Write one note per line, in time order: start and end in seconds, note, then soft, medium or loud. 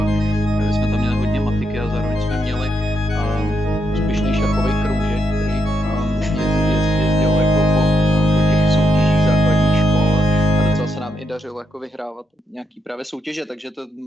0.00 1.59 G#1 medium
0.00 1.58 G#2 medium
0.07 0.18 C5 medium
0.20 0.31 D#5 medium
0.33 0.44 G#4 medium
0.46 0.57 D#5 medium
0.60 0.71 G#4 medium
0.73 0.84 D#5 medium
0.86 0.97 G#4 medium
0.98 1.09 D#5 medium
1.12 1.23 C5 medium
1.24 1.36 D#4 medium
1.37 1.49 G#3 medium
1.50 1.61 D#3 medium
1.63 3.74 G#1 loud
1.63 3.74 G#2 loud
1.76 1.87 D#3 medium
1.89 2.01 G#3 medium
2.02 2.14 D#4 medium
2.15 2.27 C5 medium
2.29 2.41 F#5 loud
2.42 2.54 G#4 medium
2.55 2.67 D#5 medium
2.68 2.80 G#4 medium
2.82 2.93 D#5 medium
2.95 3.07 G#4 medium
3.10 3.21 F#5 loud
3.23 3.35 C5 medium
3.37 3.49 D#4 medium
3.51 3.63 G#3 medium
3.65 3.77 D#3 medium
3.79 6.33 G#1 loud
3.79 6.33 G#2 loud
3.93 4.06 E3 medium
4.08 4.21 G#3 medium
4.23 4.36 E4 medium
4.38 4.51 C#5 loud
4.52 4.66 E5 loud
4.68 4.82 G#4 loud
4.83 4.97 E5 medium
4.99 5.13 G#4 medium
5.15 5.30 E5 medium
5.31 5.46 G#4 medium
5.48 5.63 E5 medium
5.65 5.81 C#5 medium
5.83 5.99 E4 medium
6.01 6.17 G#3 medium
6.20 6.35 E3 medium
6.37 10.72 G#1 medium
6.37 10.72 G#2 medium
6.37 10.71 D#3 medium
6.37 10.72 C4 medium
6.37 10.72 D#4 medium
6.37 10.72 G#4 medium
6.37 10.72 C5 medium